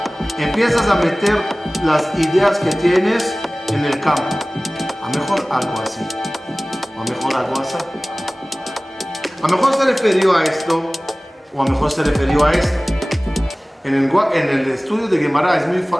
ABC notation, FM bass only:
X:1
M:4/4
L:1/16
Q:"Swing 16ths" 1/4=124
K:C
V:1 name="FM bass" clef=bass
z A,,, z G,,, z E,,, A,,, A,,, z2 A,,, z2 A,,, A,,, z | z A,,, z G,,, z E,,, A,,, A,,, z6 A,, z | z A,,, z G,,, z E,,, A,,, A,,, z2 A,,, z2 A,,, A,,, z | z A,,, z G,,, z E,,, A,,, A,,, z2 A,,, z2 A,,, A,,, z |
z A,,, z G,,, z E,,, A,,, A,,, z2 A,,, z2 A,,, A,,, z | z A,,, z G,,, z E,,, A,,, A,,, z3 A,, z4 | z A,,, z G,,, z E,,, A,,, A,,, z2 A,,, z2 A,,, A,,, z |]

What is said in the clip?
Empiezas a meter las ideas que tienes en el campo. A mejor hago así, o a mejor hago así. A mejor se refirió a esto, o a mejor se refirió a esto. En el, en el estudio de Gemara es muy